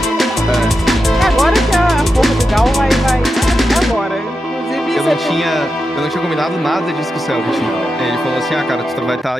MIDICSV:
0, 0, Header, 1, 7, 480
1, 0, Start_track
1, 0, Key_signature, 1, "minor"
1, 0, Tempo, 338983
1, 1725, Time_signature, 4, 2, 24, 8
1, 13051, End_track
2, 0, Start_track
2, 0, Title_t, "Brass ensemble"
2, 0, Program_c, 0, 61
2, 45, Note_on_c, 0, 64, 81
2, 45, Note_on_c, 0, 69, 76
2, 45, Note_on_c, 0, 72, 89
2, 148, Note_off_c, 0, 64, 0
2, 148, Note_off_c, 0, 69, 0
2, 148, Note_off_c, 0, 72, 0
2, 1484, Note_on_c, 0, 64, 98
2, 1484, Note_on_c, 0, 69, 89
2, 1485, Note_on_c, 0, 72, 108
2, 1935, Note_off_c, 0, 69, 0
2, 1936, Note_off_c, 0, 64, 0
2, 1936, Note_off_c, 0, 72, 0
2, 1964, Note_on_c, 0, 64, 87
2, 1964, Note_on_c, 0, 69, 83
2, 1964, Note_on_c, 0, 72, 96
2, 2130, Note_off_c, 0, 64, 0
2, 2130, Note_off_c, 0, 69, 0
2, 2130, Note_off_c, 0, 72, 0
2, 4844, Note_on_c, 0, 64, 94
2, 4844, Note_on_c, 0, 69, 83
2, 4844, Note_on_c, 0, 72, 105
2, 4946, Note_off_c, 0, 64, 0
2, 4946, Note_off_c, 0, 69, 0
2, 4946, Note_off_c, 0, 72, 0
2, 4965, Note_on_c, 0, 69, 68
2, 4966, Note_on_c, 0, 64, 76
2, 4966, Note_on_c, 0, 72, 83
2, 5069, Note_off_c, 0, 64, 0
2, 5069, Note_off_c, 0, 69, 0
2, 5069, Note_off_c, 0, 72, 0
2, 5564, Note_on_c, 0, 64, 75
2, 5564, Note_on_c, 0, 67, 91
2, 5565, Note_on_c, 0, 59, 83
2, 9375, Note_off_c, 0, 64, 0
2, 9375, Note_off_c, 0, 67, 0
2, 9376, Note_off_c, 0, 59, 0
2, 9405, Note_on_c, 0, 59, 84
2, 9406, Note_on_c, 0, 64, 75
2, 9406, Note_on_c, 0, 67, 90
2, 13051, Note_off_c, 0, 59, 0
2, 13051, Note_off_c, 0, 64, 0
2, 13051, Note_off_c, 0, 67, 0
2, 13051, End_track
3, 0, Start_track
3, 0, Title_t, "Synth bell"
3, 0, Program_c, 1, 98
3, 43, Note_on_c, 1, 64, 103
3, 272, Note_off_c, 1, 64, 0
3, 284, Note_on_c, 1, 72, 78
3, 376, Note_off_c, 1, 72, 0
3, 524, Note_on_c, 1, 64, 78
3, 616, Note_off_c, 1, 64, 0
3, 764, Note_on_c, 1, 64, 86
3, 918, Note_off_c, 1, 64, 0
3, 1004, Note_on_c, 1, 64, 104
3, 1227, Note_off_c, 1, 64, 0
3, 1244, Note_on_c, 1, 64, 102
3, 1472, Note_off_c, 1, 64, 0
3, 1485, Note_on_c, 1, 72, 79
3, 1638, Note_off_c, 1, 72, 0
3, 1725, Note_on_c, 1, 64, 102
3, 1878, Note_off_c, 1, 64, 0
3, 1964, Note_on_c, 1, 64, 106
3, 2192, Note_off_c, 1, 64, 0
3, 2204, Note_on_c, 1, 72, 78
3, 2296, Note_off_c, 1, 72, 0
3, 2443, Note_on_c, 1, 64, 77
3, 2536, Note_off_c, 1, 64, 0
3, 2684, Note_on_c, 1, 64, 85
3, 2837, Note_off_c, 1, 64, 0
3, 2924, Note_on_c, 1, 64, 109
3, 3147, Note_off_c, 1, 64, 0
3, 3164, Note_on_c, 1, 64, 105
3, 3392, Note_off_c, 1, 64, 0
3, 3403, Note_on_c, 1, 72, 79
3, 3557, Note_off_c, 1, 72, 0
3, 3644, Note_on_c, 1, 64, 105
3, 3798, Note_off_c, 1, 64, 0
3, 3884, Note_on_c, 1, 64, 106
3, 4112, Note_off_c, 1, 64, 0
3, 4124, Note_on_c, 1, 72, 80
3, 4216, Note_off_c, 1, 72, 0
3, 4364, Note_on_c, 1, 64, 77
3, 4456, Note_off_c, 1, 64, 0
3, 4605, Note_on_c, 1, 64, 86
3, 4758, Note_off_c, 1, 64, 0
3, 4845, Note_on_c, 1, 64, 82
3, 5072, Note_off_c, 1, 64, 0
3, 5084, Note_on_c, 1, 67, 79
3, 5238, Note_off_c, 1, 67, 0
3, 5324, Note_on_c, 1, 71, 79
3, 5478, Note_off_c, 1, 71, 0
3, 5564, Note_on_c, 1, 64, 96
3, 5718, Note_off_c, 1, 64, 0
3, 5803, Note_on_c, 1, 64, 100
3, 6032, Note_off_c, 1, 64, 0
3, 6043, Note_on_c, 1, 71, 74
3, 6136, Note_off_c, 1, 71, 0
3, 6284, Note_on_c, 1, 64, 72
3, 6376, Note_off_c, 1, 64, 0
3, 6524, Note_on_c, 1, 64, 77
3, 6677, Note_off_c, 1, 64, 0
3, 6764, Note_on_c, 1, 64, 95
3, 6987, Note_off_c, 1, 64, 0
3, 7004, Note_on_c, 1, 64, 98
3, 7232, Note_off_c, 1, 64, 0
3, 7245, Note_on_c, 1, 71, 69
3, 7398, Note_off_c, 1, 71, 0
3, 7485, Note_on_c, 1, 64, 98
3, 7638, Note_off_c, 1, 64, 0
3, 7725, Note_on_c, 1, 64, 97
3, 7953, Note_off_c, 1, 64, 0
3, 7966, Note_on_c, 1, 71, 73
3, 8057, Note_off_c, 1, 71, 0
3, 8205, Note_on_c, 1, 64, 71
3, 8296, Note_off_c, 1, 64, 0
3, 8444, Note_on_c, 1, 64, 78
3, 8598, Note_off_c, 1, 64, 0
3, 8684, Note_on_c, 1, 64, 100
3, 8908, Note_off_c, 1, 64, 0
3, 8925, Note_on_c, 1, 64, 99
3, 9152, Note_off_c, 1, 64, 0
3, 9165, Note_on_c, 1, 71, 70
3, 9318, Note_off_c, 1, 71, 0
3, 9405, Note_on_c, 1, 64, 97
3, 9558, Note_off_c, 1, 64, 0
3, 9644, Note_on_c, 1, 64, 102
3, 9872, Note_off_c, 1, 64, 0
3, 9885, Note_on_c, 1, 71, 71
3, 9977, Note_off_c, 1, 71, 0
3, 10126, Note_on_c, 1, 64, 71
3, 10217, Note_off_c, 1, 64, 0
3, 10365, Note_on_c, 1, 64, 80
3, 10518, Note_off_c, 1, 64, 0
3, 10604, Note_on_c, 1, 64, 100
3, 10827, Note_off_c, 1, 64, 0
3, 10844, Note_on_c, 1, 64, 96
3, 11072, Note_off_c, 1, 64, 0
3, 11085, Note_on_c, 1, 71, 72
3, 11238, Note_off_c, 1, 71, 0
3, 11325, Note_on_c, 1, 64, 98
3, 11478, Note_off_c, 1, 64, 0
3, 11564, Note_on_c, 1, 64, 100
3, 11792, Note_off_c, 1, 64, 0
3, 11805, Note_on_c, 1, 71, 74
3, 11897, Note_off_c, 1, 71, 0
3, 12044, Note_on_c, 1, 64, 72
3, 12136, Note_off_c, 1, 64, 0
3, 12285, Note_on_c, 1, 64, 79
3, 12438, Note_off_c, 1, 64, 0
3, 12524, Note_on_c, 1, 76, 74
3, 12752, Note_off_c, 1, 76, 0
3, 12764, Note_on_c, 1, 64, 98
3, 12918, Note_off_c, 1, 64, 0
3, 13005, Note_on_c, 1, 71, 72
3, 13051, Note_off_c, 1, 71, 0
3, 13051, End_track
4, 0, Start_track
4, 0, Title_t, "String section"
4, 0, Program_c, 2, 48
4, 0, Note_on_c, 2, 57, 85
4, 0, Note_on_c, 2, 64, 96
4, 0, Note_on_c, 2, 83, 94
4, 5507, Note_off_c, 2, 64, 0
4, 5508, Note_off_c, 2, 57, 0
4, 5508, Note_off_c, 2, 83, 0
4, 5564, Note_on_c, 2, 52, 76
4, 5564, Note_on_c, 2, 59, 71
4, 5564, Note_on_c, 2, 64, 86
4, 9366, Note_off_c, 2, 64, 0
4, 9404, Note_on_c, 2, 62, 88
4, 13051, Note_off_c, 2, 52, 0
4, 13051, Note_off_c, 2, 59, 0
4, 13051, Note_off_c, 2, 62, 0
4, 13051, End_track
5, 0, Start_track
5, 0, Title_t, "Detuned saw bass"
5, 0, Program_c, 3, 39
5, 525, Note_on_c, 3, 33, 101
5, 1705, Note_off_c, 3, 33, 0
5, 1724, Note_on_c, 3, 33, 102
5, 2425, Note_off_c, 3, 33, 0
5, 2444, Note_on_c, 3, 33, 102
5, 3625, Note_off_c, 3, 33, 0
5, 3644, Note_on_c, 3, 33, 104
5, 3865, Note_off_c, 3, 33, 0
5, 3884, Note_on_c, 3, 31, 96
5, 4585, Note_off_c, 3, 31, 0
5, 13051, End_track
6, 0, Start_track
6, 0, Title_t, "Wobble bass"
6, 0, Program_c, 4, 39
6, 4844, Note_on_c, 4, 33, 100
6, 5545, Note_off_c, 4, 33, 0
6, 13051, End_track
7, 0, Start_track
7, 0, Title_t, "Drums"
7, 44, Note_on_c, 9, 42, 93
7, 44, Note_on_c, 9, 69, 61
7, 48, Note_off_c, 9, 42, 0
7, 48, Note_on_c, 9, 42, 77
7, 186, Note_off_c, 9, 69, 0
7, 190, Note_off_c, 9, 42, 0
7, 282, Note_on_c, 9, 42, 89
7, 284, Note_off_c, 9, 42, 0
7, 284, Note_on_c, 9, 38, 118
7, 284, Note_on_c, 9, 42, 83
7, 285, Note_off_c, 9, 38, 0
7, 285, Note_on_c, 9, 38, 114
7, 425, Note_off_c, 9, 42, 0
7, 426, Note_off_c, 9, 38, 0
7, 524, Note_on_c, 9, 42, 95
7, 524, Note_on_c, 9, 69, 63
7, 526, Note_off_c, 9, 42, 0
7, 526, Note_on_c, 9, 42, 67
7, 665, Note_off_c, 9, 69, 0
7, 668, Note_off_c, 9, 42, 0
7, 764, Note_on_c, 9, 42, 80
7, 766, Note_off_c, 9, 42, 0
7, 766, Note_on_c, 9, 42, 92
7, 884, Note_on_c, 9, 69, 30
7, 907, Note_off_c, 9, 42, 0
7, 1004, Note_off_c, 9, 69, 0
7, 1004, Note_on_c, 9, 36, 105
7, 1004, Note_on_c, 9, 42, 97
7, 1004, Note_on_c, 9, 69, 65
7, 1009, Note_on_c, 9, 46, 79
7, 1123, Note_off_c, 9, 69, 0
7, 1123, Note_on_c, 9, 69, 29
7, 1124, Note_off_c, 9, 36, 0
7, 1124, Note_on_c, 9, 36, 61
7, 1125, Note_off_c, 9, 42, 0
7, 1125, Note_on_c, 9, 42, 46
7, 1151, Note_off_c, 9, 46, 0
7, 1235, Note_on_c, 9, 38, 114
7, 1243, Note_off_c, 9, 38, 0
7, 1243, Note_off_c, 9, 42, 0
7, 1243, Note_on_c, 9, 38, 120
7, 1243, Note_on_c, 9, 42, 81
7, 1249, Note_off_c, 9, 42, 0
7, 1249, Note_on_c, 9, 42, 91
7, 1265, Note_off_c, 9, 36, 0
7, 1265, Note_off_c, 9, 69, 0
7, 1364, Note_on_c, 9, 36, 61
7, 1364, Note_on_c, 9, 40, 45
7, 1384, Note_off_c, 9, 38, 0
7, 1390, Note_off_c, 9, 42, 0
7, 1483, Note_on_c, 9, 42, 97
7, 1483, Note_on_c, 9, 69, 63
7, 1484, Note_off_c, 9, 36, 0
7, 1484, Note_on_c, 9, 36, 104
7, 1505, Note_off_c, 9, 40, 0
7, 1605, Note_on_c, 9, 38, 49
7, 1625, Note_off_c, 9, 42, 0
7, 1625, Note_off_c, 9, 69, 0
7, 1626, Note_off_c, 9, 36, 0
7, 1711, Note_on_c, 9, 42, 83
7, 1723, Note_off_c, 9, 42, 0
7, 1723, Note_on_c, 9, 42, 82
7, 1724, Note_on_c, 9, 36, 116
7, 1746, Note_off_c, 9, 38, 0
7, 1844, Note_on_c, 9, 40, 36
7, 1865, Note_off_c, 9, 42, 0
7, 1866, Note_off_c, 9, 36, 0
7, 1963, Note_on_c, 9, 42, 69
7, 1964, Note_off_c, 9, 42, 0
7, 1964, Note_on_c, 9, 42, 99
7, 1964, Note_on_c, 9, 69, 65
7, 1985, Note_off_c, 9, 40, 0
7, 2105, Note_off_c, 9, 42, 0
7, 2105, Note_off_c, 9, 69, 0
7, 2202, Note_on_c, 9, 42, 85
7, 2204, Note_off_c, 9, 42, 0
7, 2204, Note_on_c, 9, 38, 117
7, 2204, Note_on_c, 9, 42, 85
7, 2211, Note_off_c, 9, 38, 0
7, 2211, Note_on_c, 9, 38, 118
7, 2345, Note_off_c, 9, 42, 0
7, 2352, Note_off_c, 9, 38, 0
7, 2443, Note_on_c, 9, 40, 50
7, 2443, Note_on_c, 9, 42, 96
7, 2443, Note_on_c, 9, 69, 63
7, 2446, Note_off_c, 9, 42, 0
7, 2446, Note_on_c, 9, 42, 63
7, 2585, Note_off_c, 9, 40, 0
7, 2585, Note_off_c, 9, 69, 0
7, 2587, Note_off_c, 9, 42, 0
7, 2684, Note_on_c, 9, 42, 81
7, 2688, Note_off_c, 9, 42, 0
7, 2688, Note_on_c, 9, 42, 86
7, 2805, Note_on_c, 9, 69, 29
7, 2811, Note_on_c, 9, 38, 46
7, 2829, Note_off_c, 9, 42, 0
7, 2924, Note_off_c, 9, 69, 0
7, 2924, Note_on_c, 9, 36, 99
7, 2924, Note_on_c, 9, 42, 99
7, 2924, Note_on_c, 9, 69, 65
7, 2935, Note_off_c, 9, 42, 0
7, 2935, Note_on_c, 9, 42, 66
7, 2953, Note_off_c, 9, 38, 0
7, 3039, Note_on_c, 9, 38, 54
7, 3044, Note_off_c, 9, 36, 0
7, 3044, Note_off_c, 9, 69, 0
7, 3044, Note_on_c, 9, 36, 61
7, 3044, Note_on_c, 9, 69, 29
7, 3076, Note_off_c, 9, 42, 0
7, 3163, Note_off_c, 9, 38, 0
7, 3163, Note_on_c, 9, 38, 112
7, 3164, Note_off_c, 9, 38, 0
7, 3164, Note_on_c, 9, 38, 115
7, 3164, Note_on_c, 9, 42, 83
7, 3166, Note_off_c, 9, 42, 0
7, 3166, Note_on_c, 9, 42, 86
7, 3186, Note_off_c, 9, 36, 0
7, 3186, Note_off_c, 9, 69, 0
7, 3293, Note_off_c, 9, 42, 0
7, 3293, Note_on_c, 9, 42, 47
7, 3306, Note_off_c, 9, 38, 0
7, 3393, Note_off_c, 9, 42, 0
7, 3393, Note_on_c, 9, 42, 68
7, 3404, Note_off_c, 9, 42, 0
7, 3404, Note_on_c, 9, 36, 103
7, 3404, Note_on_c, 9, 42, 99
7, 3404, Note_on_c, 9, 69, 64
7, 3524, Note_on_c, 9, 40, 35
7, 3525, Note_off_c, 9, 42, 0
7, 3525, Note_on_c, 9, 42, 46
7, 3546, Note_off_c, 9, 36, 0
7, 3546, Note_off_c, 9, 69, 0
7, 3642, Note_off_c, 9, 42, 0
7, 3642, Note_on_c, 9, 42, 87
7, 3644, Note_off_c, 9, 42, 0
7, 3644, Note_on_c, 9, 36, 117
7, 3644, Note_on_c, 9, 42, 89
7, 3666, Note_off_c, 9, 40, 0
7, 3764, Note_on_c, 9, 38, 36
7, 3764, Note_on_c, 9, 40, 36
7, 3786, Note_off_c, 9, 36, 0
7, 3786, Note_off_c, 9, 42, 0
7, 3884, Note_on_c, 9, 42, 100
7, 3884, Note_on_c, 9, 69, 63
7, 3892, Note_off_c, 9, 42, 0
7, 3892, Note_on_c, 9, 42, 76
7, 3906, Note_off_c, 9, 38, 0
7, 3906, Note_off_c, 9, 40, 0
7, 4026, Note_off_c, 9, 69, 0
7, 4034, Note_off_c, 9, 42, 0
7, 4117, Note_on_c, 9, 42, 93
7, 4124, Note_on_c, 9, 38, 105
7, 4125, Note_off_c, 9, 38, 0
7, 4125, Note_off_c, 9, 42, 0
7, 4125, Note_on_c, 9, 38, 120
7, 4125, Note_on_c, 9, 42, 86
7, 4266, Note_off_c, 9, 38, 0
7, 4266, Note_off_c, 9, 42, 0
7, 4365, Note_on_c, 9, 42, 102
7, 4365, Note_on_c, 9, 69, 65
7, 4367, Note_off_c, 9, 42, 0
7, 4367, Note_on_c, 9, 42, 65
7, 4506, Note_off_c, 9, 69, 0
7, 4509, Note_off_c, 9, 42, 0
7, 4600, Note_on_c, 9, 38, 104
7, 4603, Note_on_c, 9, 42, 86
7, 4604, Note_off_c, 9, 38, 0
7, 4604, Note_off_c, 9, 42, 0
7, 4604, Note_on_c, 9, 38, 70
7, 4604, Note_on_c, 9, 42, 85
7, 4724, Note_on_c, 9, 69, 29
7, 4746, Note_off_c, 9, 38, 0
7, 4746, Note_off_c, 9, 42, 0
7, 4765, Note_on_c, 9, 38, 75
7, 4844, Note_off_c, 9, 69, 0
7, 4844, Note_on_c, 9, 36, 102
7, 4844, Note_on_c, 9, 42, 101
7, 4844, Note_on_c, 9, 69, 62
7, 4847, Note_on_c, 9, 46, 76
7, 4906, Note_off_c, 9, 38, 0
7, 4924, Note_on_c, 9, 38, 85
7, 4964, Note_off_c, 9, 36, 0
7, 4964, Note_on_c, 9, 36, 61
7, 4965, Note_off_c, 9, 69, 0
7, 4965, Note_on_c, 9, 69, 29
7, 4967, Note_off_c, 9, 42, 0
7, 4967, Note_on_c, 9, 42, 47
7, 4989, Note_off_c, 9, 46, 0
7, 5066, Note_off_c, 9, 38, 0
7, 5083, Note_on_c, 9, 38, 109
7, 5084, Note_off_c, 9, 38, 0
7, 5084, Note_off_c, 9, 42, 0
7, 5084, Note_on_c, 9, 38, 92
7, 5084, Note_on_c, 9, 42, 86
7, 5089, Note_off_c, 9, 42, 0
7, 5089, Note_on_c, 9, 42, 84
7, 5106, Note_off_c, 9, 36, 0
7, 5106, Note_off_c, 9, 69, 0
7, 5226, Note_off_c, 9, 38, 0
7, 5231, Note_off_c, 9, 42, 0
7, 5244, Note_on_c, 9, 38, 101
7, 5321, Note_on_c, 9, 42, 71
7, 5324, Note_off_c, 9, 42, 0
7, 5324, Note_on_c, 9, 42, 99
7, 5324, Note_on_c, 9, 69, 63
7, 5385, Note_off_c, 9, 38, 0
7, 5404, Note_on_c, 9, 38, 105
7, 5448, Note_off_c, 9, 38, 0
7, 5448, Note_on_c, 9, 38, 49
7, 5466, Note_off_c, 9, 42, 0
7, 5466, Note_off_c, 9, 69, 0
7, 5562, Note_on_c, 9, 42, 83
7, 5590, Note_off_c, 9, 38, 0
7, 5704, Note_off_c, 9, 42, 0
7, 5807, Note_on_c, 9, 42, 62
7, 5948, Note_off_c, 9, 42, 0
7, 6056, Note_on_c, 9, 42, 83
7, 6197, Note_off_c, 9, 42, 0
7, 6287, Note_on_c, 9, 42, 66
7, 6428, Note_off_c, 9, 42, 0
7, 6515, Note_on_c, 9, 42, 76
7, 6644, Note_on_c, 9, 38, 41
7, 6657, Note_off_c, 9, 42, 0
7, 6759, Note_on_c, 9, 42, 61
7, 6786, Note_off_c, 9, 38, 0
7, 6879, Note_on_c, 9, 38, 50
7, 6900, Note_off_c, 9, 42, 0
7, 7005, Note_on_c, 9, 42, 79
7, 7020, Note_off_c, 9, 38, 0
7, 7129, Note_off_c, 9, 42, 0
7, 7129, Note_on_c, 9, 42, 42
7, 7243, Note_off_c, 9, 42, 0
7, 7243, Note_on_c, 9, 42, 65
7, 7366, Note_off_c, 9, 42, 0
7, 7366, Note_on_c, 9, 42, 38
7, 7481, Note_off_c, 9, 42, 0
7, 7481, Note_on_c, 9, 42, 86
7, 7622, Note_off_c, 9, 42, 0
7, 7733, Note_on_c, 9, 42, 68
7, 7875, Note_off_c, 9, 42, 0
7, 7957, Note_on_c, 9, 42, 85
7, 8098, Note_off_c, 9, 42, 0
7, 8192, Note_on_c, 9, 42, 67
7, 8334, Note_off_c, 9, 42, 0
7, 8448, Note_on_c, 9, 42, 89
7, 8590, Note_off_c, 9, 42, 0
7, 8695, Note_on_c, 9, 46, 80
7, 8807, Note_on_c, 9, 42, 43
7, 8837, Note_off_c, 9, 46, 0
7, 8914, Note_off_c, 9, 42, 0
7, 8914, Note_on_c, 9, 42, 82
7, 9056, Note_off_c, 9, 42, 0
7, 9152, Note_on_c, 9, 42, 68
7, 9293, Note_off_c, 9, 42, 0
7, 9293, Note_on_c, 9, 38, 48
7, 9410, Note_on_c, 9, 42, 85
7, 9435, Note_off_c, 9, 38, 0
7, 9551, Note_off_c, 9, 42, 0
7, 9640, Note_on_c, 9, 42, 69
7, 9781, Note_off_c, 9, 42, 0
7, 9889, Note_on_c, 9, 42, 81
7, 10031, Note_off_c, 9, 42, 0
7, 10126, Note_on_c, 9, 42, 61
7, 10267, Note_off_c, 9, 42, 0
7, 10360, Note_on_c, 9, 42, 80
7, 10485, Note_on_c, 9, 38, 42
7, 10502, Note_off_c, 9, 42, 0
7, 10599, Note_off_c, 9, 38, 0
7, 10599, Note_on_c, 9, 38, 109
7, 10599, Note_on_c, 9, 42, 80
7, 10730, Note_off_c, 9, 38, 0
7, 10730, Note_off_c, 9, 42, 0
7, 10730, Note_on_c, 9, 38, 112
7, 10730, Note_on_c, 9, 42, 74
7, 10841, Note_off_c, 9, 42, 0
7, 10841, Note_on_c, 9, 42, 84
7, 10872, Note_off_c, 9, 38, 0
7, 10970, Note_off_c, 9, 42, 0
7, 10970, Note_on_c, 9, 42, 44
7, 11088, Note_off_c, 9, 42, 0
7, 11088, Note_on_c, 9, 42, 63
7, 11208, Note_off_c, 9, 42, 0
7, 11208, Note_on_c, 9, 42, 40
7, 11320, Note_off_c, 9, 42, 0
7, 11320, Note_on_c, 9, 42, 74
7, 11461, Note_off_c, 9, 42, 0
7, 11561, Note_on_c, 9, 42, 67
7, 11703, Note_off_c, 9, 42, 0
7, 11809, Note_on_c, 9, 42, 81
7, 11950, Note_off_c, 9, 42, 0
7, 12033, Note_on_c, 9, 42, 61
7, 12174, Note_off_c, 9, 42, 0
7, 12292, Note_on_c, 9, 42, 82
7, 12434, Note_off_c, 9, 42, 0
7, 12516, Note_on_c, 9, 46, 77
7, 12646, Note_on_c, 9, 42, 42
7, 12658, Note_off_c, 9, 46, 0
7, 12769, Note_off_c, 9, 42, 0
7, 12769, Note_on_c, 9, 42, 87
7, 12911, Note_off_c, 9, 42, 0
7, 13000, Note_on_c, 9, 42, 61
7, 13051, Note_off_c, 9, 42, 0
7, 13051, End_track
0, 0, End_of_file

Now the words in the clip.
falei, é agora. É, É, agora que a, a porra do Gal vai. vai é, é agora. Inclusive, eu não tem- tinha, eu não tinha combinado nada disso com o Selbit. Ele falou assim: "Ah, cara, tu vai estar